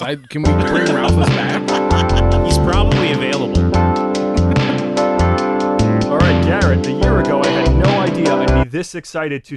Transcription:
0.43 fretless electric bass F2, tine electric piano G3 C4 D4 F4 A4, closed hi-hat
0.67 closed hi-hat
0.86 closed hi-hat
1.08 fretless electric bass F2, closed hi-hat
1.27 snare, closed hi-hat
1.49 closed hi-hat
1.67 tine electric piano G3 C4 D4 F4 A4, closed hi-hat
1.89 fretless electric bass F2, tine electric piano G3 C4 D4 F4 A4, closed hi-hat
2.09 fretless electric bass F1, closed hi-hat
2.32 closed hi-hat
2.51 fretless electric bass D2, closed hi-hat
2.73 fretless electric bass F1, closed hi-hat
2.92 snare, closed hi-hat
3.14 closed hi-hat
3.33 closed hi-hat
3.55 fretless electric bass F2, closed hi-hat
3.72 fretless electric bass F2, tine electric piano G3 C4 D4 F4 A4, closed hi-hat
3.96 closed hi-hat
4.15 closed hi-hat
4.37 fretless electric bass F2, closed hi-hat
4.56 snare, closed hi-hat
4.78 closed hi-hat
4.96 tine electric piano G3 C4 D4 F4 A4, closed hi-hat
5.18 fretless electric bass F2, tine electric piano G3 C4 D4 F4 A4, closed hi-hat
5.38 closed hi-hat
5.60 closed hi-hat
5.79 fretless electric bass A2, closed hi-hat
6.01 muted fretless electric bass stroke, closed hi-hat
6.20 fretless electric bass F2, snare, closed hi-hat
6.43 closed hi-hat
6.61 fretless electric bass F2, closed hi-hat
6.84 closed hi-hat
7.01 fretless electric bass C2, tine electric piano G3 C4 D4 E4 B4, closed hi-hat
7.25 closed hi-hat
7.43 clean electric guitar C4 E4 B4, closed hi-hat
7.66 fretless electric bass C2, closed hi-hat
7.84 muted clean electric guitar stroke, snare, closed hi-hat
8.07 muted clean electric guitar stroke, closed hi-hat
8.25 tine electric piano G3 C4 D4 E4 B4, closed hi-hat
8.46 fretless electric bass C2, tine electric piano G3 C4 D4 E4 B4, closed hi-hat

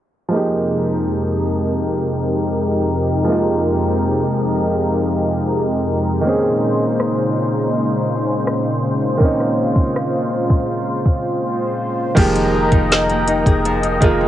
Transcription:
0.28 analog synth pad F2 C3 G#3 D#4 G4 A#4, grand piano F3 G#3 A#3
0.34 grand piano D#4 G4
3.25 grand piano F3 G#3 A#3
3.30 grand piano D#4 F4
6.21 analog synth pad A#2 C#3 D#4 C5, grand piano D#3 A#3 C4
6.27 grand piano C#4 G#4
7.00 cross-stick
8.47 cross-stick
9.18 grand piano D#3 A#3 C4, analog synth pad F4, kick
9.23 grand piano C#4 D#4
9.40 cross-stick
9.76 kick
9.96 cross-stick
10.50 kick
11.06 kick
12.15 808-style bass F1, grand piano D#3 G#3 A#3 G4, nylon-string guitar F3, analog synth pad A#4 D#5 G5 A#5, kick, closed hi-hat, crash
12.36 nylon-string guitar D#4, closed hi-hat
12.54 nylon-string guitar G#4
12.72 808-style bass F1, nylon-string guitar D#4, kick, closed hi-hat
12.91 nylon-string guitar G#4, celesta D#5, snare, closed hi-hat
13.09 nylon-string guitar A#3, closed hi-hat
13.28 nylon-string guitar D#4, closed hi-hat
13.46 808-style bass F1, nylon-string guitar G#4, kick, closed hi-hat
13.65 nylon-string guitar F3, closed hi-hat
13.83 nylon-string guitar D#4, closed hi-hat
14.01 808-style bass F1, grand piano D#3 G#3 A#3 F4, nylon-string guitar G#4, kick, closed hi-hat
14.21 nylon-string guitar D#4

